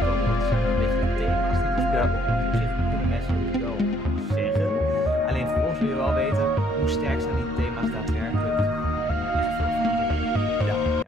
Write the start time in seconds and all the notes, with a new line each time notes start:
Already playing: F1 C3 G#3 C4 F4 G#4
0.01 F2 D5
0.26 A#2
0.52 A#2 C5
0.77 F2
1.02 F2 F5
1.27 F2
1.53 F2
1.78 C4
2.03 F2
2.28 A#2
2.53 A#2
2.79 F2
3.04 F2
3.29 F2
3.54 C4
3.79 G#3
4.05 D#1 D#2 D#3
4.30 G#2 C#5
4.40 A#3
4.55 G#2
4.61 F#4
4.80 D#2
5.05 D#2 A#4 D#5
5.31 D#2
5.56 D#2
5.81 A#3
6.06 D#2 D#5
6.32 G#2 C#5
6.57 G#2 A#4
6.82 D#2
7.07 D#2
7.33 D#2
7.58 D#2
7.83 A#3
8.08 D#2
8.33 G#2 D#5
8.58 G#2
8.84 D#2
9.09 D#2 F5
9.34 D#2
9.59 D#2
9.85 A#3
10.10 D#2 F5
10.35 G#2 D#5
10.60 G#2 C5
10.85 D#2